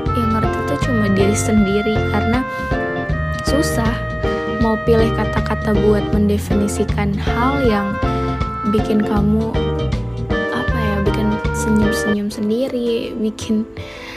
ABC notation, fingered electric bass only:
X:1
M:4/4
L:1/16
Q:"Swing 16ths" 1/4=79
K:Fmix
V:1 name="Fingered electric bass" clef=bass
F,,,4 A,,,2 G,,,2 z2 F,,,2 z4 | E,, z D,, C,, B,,,2 z3 E,, C,,2 D,,2 C,,2 | F,,4 E,,2 D,,2 z2 C,,2 z4 | E,, z D,, C,, B,,,2 z2 E,,2 C,, z D,,3 z |]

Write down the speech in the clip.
Yang ngerti tuh cuma diri sendiri karena susah mau pilih kata-kata buat mendefinisikan hal yang bikin kamu apa ya bikin senyum-senyum sendiri bikin